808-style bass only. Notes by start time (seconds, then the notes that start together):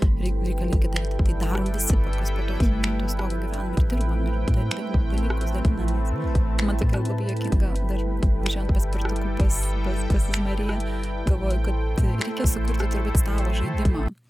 0.02 G1
0.73 G1
1.19 G1
1.90 G1
2.60 G1
3.77 A1
4.48 A2
4.94 A1
5.65 A1
6.12 E3
6.23 A1
6.35 A1
6.82 A2
7.52 G1
8.23 G1
8.69 G1
9.40 G1
10.10 G1
11.27 A1
11.98 A2
12.44 A1
13.15 A1
13.62 E3
13.73 A1
13.85 A1